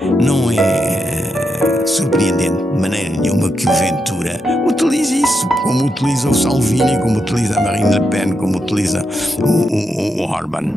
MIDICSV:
0, 0, Header, 1, 2, 480
1, 0, Start_track
1, 0, Tempo, 776197
1, 38, Time_signature, 4, 2, 24, 8
1, 5989, End_track
2, 0, Start_track
2, 0, Title_t, "Upright piano"
2, 0, Program_c, 0, 0
2, 0, Control_c, 0, 64, 127
2, 8, Note_on_c, 0, 42, 54
2, 26, Note_on_c, 0, 54, 51
2, 46, Control_c, 0, 64, 0
2, 54, Note_on_c, 0, 58, 49
2, 74, Note_on_c, 0, 64, 58
2, 158, Control_c, 0, 64, 127
2, 357, Note_on_c, 0, 76, 89
2, 366, Note_on_c, 0, 70, 68
2, 368, Note_on_c, 0, 73, 64
2, 812, Note_off_c, 0, 76, 0
2, 835, Note_on_c, 0, 74, 82
2, 988, Note_off_c, 0, 73, 0
2, 993, Note_off_c, 0, 70, 0
2, 996, Note_off_c, 0, 64, 0
2, 997, Note_on_c, 0, 73, 82
2, 1002, Note_off_c, 0, 74, 0
2, 1002, Note_on_c, 0, 70, 63
2, 1006, Note_on_c, 0, 64, 62
2, 1294, Note_off_c, 0, 73, 0
2, 1295, Note_off_c, 0, 54, 0
2, 1304, Note_off_c, 0, 70, 0
2, 1304, Note_on_c, 0, 54, 43
2, 1310, Note_off_c, 0, 64, 0
2, 1314, Note_on_c, 0, 70, 81
2, 1320, Note_on_c, 0, 64, 52
2, 1321, Note_on_c, 0, 61, 50
2, 1771, Note_off_c, 0, 70, 0
2, 1935, Note_off_c, 0, 61, 0
2, 1935, Note_off_c, 0, 64, 0
2, 1944, Note_off_c, 0, 42, 0
2, 1952, Note_off_c, 0, 54, 0
2, 1962, Note_on_c, 0, 47, 46
2, 1966, Note_off_c, 0, 58, 0
2, 1966, Control_c, 0, 64, 0
2, 1967, Note_on_c, 0, 57, 44
2, 1971, Note_on_c, 0, 62, 54
2, 2080, Control_c, 0, 64, 127
2, 2269, Note_on_c, 0, 79, 90
2, 2282, Note_on_c, 0, 73, 67
2, 2282, Note_on_c, 0, 74, 64
2, 2728, Note_off_c, 0, 79, 0
2, 2750, Note_on_c, 0, 78, 77
2, 2757, Note_on_c, 0, 59, 40
2, 2758, Note_off_c, 0, 62, 0
2, 2767, Note_on_c, 0, 62, 35
2, 2776, Note_on_c, 0, 64, 40
2, 2787, Note_off_c, 0, 78, 0
2, 3215, Note_off_c, 0, 73, 0
2, 3215, Note_off_c, 0, 74, 0
2, 3238, Note_on_c, 0, 83, 89
2, 3396, Note_off_c, 0, 83, 0
2, 3406, Note_on_c, 0, 83, 94
2, 3699, Note_off_c, 0, 83, 0
2, 3732, Note_on_c, 0, 81, 66
2, 3873, Note_on_c, 0, 39, 52
2, 3875, Note_off_c, 0, 81, 0
2, 3878, Note_off_c, 0, 59, 0
2, 3880, Note_off_c, 0, 47, 0
2, 3883, Note_off_c, 0, 57, 0
2, 3883, Note_off_c, 0, 62, 0
2, 3884, Note_on_c, 0, 51, 44
2, 3886, Control_c, 0, 64, 0
2, 3887, Note_off_c, 0, 64, 0
2, 3896, Note_on_c, 0, 54, 50
2, 3904, Note_on_c, 0, 61, 57
2, 3978, Control_c, 0, 64, 127
2, 4203, Note_on_c, 0, 73, 59
2, 4205, Note_on_c, 0, 78, 91
2, 4206, Note_on_c, 0, 70, 62
2, 4679, Note_on_c, 0, 77, 82
2, 4696, Note_off_c, 0, 78, 0
2, 4816, Note_off_c, 0, 73, 0
2, 4818, Note_off_c, 0, 70, 0
2, 4828, Note_off_c, 0, 77, 0
2, 4834, Note_off_c, 0, 54, 0
2, 4834, Note_on_c, 0, 75, 73
2, 4836, Note_off_c, 0, 39, 0
2, 4841, Note_off_c, 0, 51, 0
2, 4843, Note_on_c, 0, 54, 49
2, 4844, Note_on_c, 0, 44, 50
2, 4845, Note_on_c, 0, 66, 54
2, 4846, Control_c, 0, 64, 0
2, 4846, Note_on_c, 0, 72, 49
2, 4850, Note_on_c, 0, 58, 48
2, 4851, Note_off_c, 0, 61, 0
2, 4854, Note_on_c, 0, 60, 57
2, 4938, Control_c, 0, 64, 127
2, 5317, Note_off_c, 0, 66, 0
2, 5327, Note_on_c, 0, 66, 43
2, 5486, Note_on_c, 0, 63, 44
2, 5611, Note_off_c, 0, 75, 0
2, 5619, Note_off_c, 0, 66, 0
2, 5646, Note_on_c, 0, 62, 47
2, 5730, Note_off_c, 0, 63, 0
2, 5777, Note_off_c, 0, 72, 0
2, 5797, Note_on_c, 0, 46, 56
2, 5800, Note_off_c, 0, 54, 0
2, 5801, Note_off_c, 0, 44, 0
2, 5804, Note_off_c, 0, 58, 0
2, 5805, Control_c, 0, 64, 0
2, 5806, Note_off_c, 0, 60, 0
2, 5809, Note_on_c, 0, 53, 47
2, 5815, Note_on_c, 0, 57, 49
2, 5817, Note_off_c, 0, 62, 0
2, 5827, Note_on_c, 0, 62, 59
2, 5906, Control_c, 0, 64, 127
2, 5989, Note_off_c, 0, 46, 0
2, 5989, Note_off_c, 0, 53, 0
2, 5989, Note_off_c, 0, 57, 0
2, 5989, Note_off_c, 0, 62, 0
2, 5989, End_track
0, 0, End_of_file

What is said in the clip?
não é uh, surpreendente de maneira nenhuma que o Ventura utilize isso, como utiliza o Salvini, como utiliza a Marine Le Pen, como utiliza o, o, o Orban.